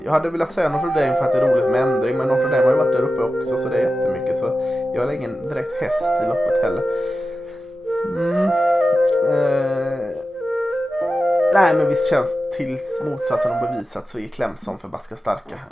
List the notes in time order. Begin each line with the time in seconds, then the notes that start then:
Already playing: G3
0.71 G5
0.86 G5
0.98 F3 F5
1.31 D#5
1.47 C5
1.63 G4
2.04 C5
2.11 A#4
2.22 C3
2.26 C5
2.71 A#4
3.32 A#4
3.46 C3 C5
3.80 G3
4.13 C4
5.41 A#4
5.72 C5
5.86 D#5
6.00 F3 F5
6.33 D#5
6.50 C5
6.66 A#4
7.85 A#4
8.16 C5
8.31 D#5
8.47 F3 F5
8.81 D#5
8.96 C5
9.10 A#4
10.32 C5
10.41 A#4
10.73 C5
10.90 D#5
11.01 F3
11.07 F5 G5
11.21 F5
11.40 D#5
11.53 C5
11.69 A#4
12.89 A#4
13.18 C5
13.35 D#5
13.49 F5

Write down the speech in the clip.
Jag hade velat säga Notre Dame för att det är roligt med ändring. Men Notre Dame har ju varit där uppe också så det är jättemycket. Så jag har ingen direkt häst i loppet heller. Mm. Eh. Nej men visst känns tills motsatsen har bevisats så är Clemson förbaskat starka.